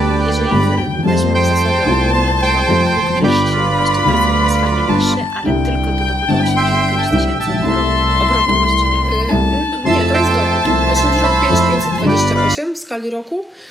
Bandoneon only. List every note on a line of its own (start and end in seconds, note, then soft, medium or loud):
0.00 0.75 G4 medium
0.00 0.75 B4 soft
0.00 0.74 D5 medium
1.07 1.33 C5 medium
1.07 1.19 A5 medium
1.34 2.13 C5 medium
1.34 2.11 G5 medium
2.13 2.41 C5 medium
2.13 2.26 A5 medium
2.42 3.19 C5 medium
2.42 3.19 G5 loud
3.23 3.51 B4 medium
3.23 3.50 D5 medium
3.23 3.49 G5 medium
3.52 5.14 F4 medium
3.52 5.14 B4 medium
3.52 5.14 D5 medium
6.01 6.13 G5 medium
6.28 6.41 A5 medium
6.43 6.49 B5 medium
6.56 7.39 E5 medium
6.56 7.10 G5 medium
6.56 6.95 C6 medium
6.98 7.04 A5 medium
7.12 7.24 G5 medium
7.40 8.45 E5 medium
7.40 8.45 A5 medium
9.85 10.13 E5 medium
9.85 10.90 A5 medium
9.85 9.97 C6 medium
10.14 10.94 C5 medium
10.14 10.94 E5 medium
10.14 10.64 G5 medium
10.95 12.01 C5 medium
10.95 11.22 E5 medium
10.95 11.07 A5 medium
11.23 12.02 E5 medium
11.23 11.75 B5 loud
11.82 12.08 A5 medium
12.07 12.33 B4 medium
12.07 12.34 D5 medium
12.07 12.20 G5 medium
12.35 12.55 B4 medium
12.35 12.55 D5 medium
12.35 12.55 F5 medium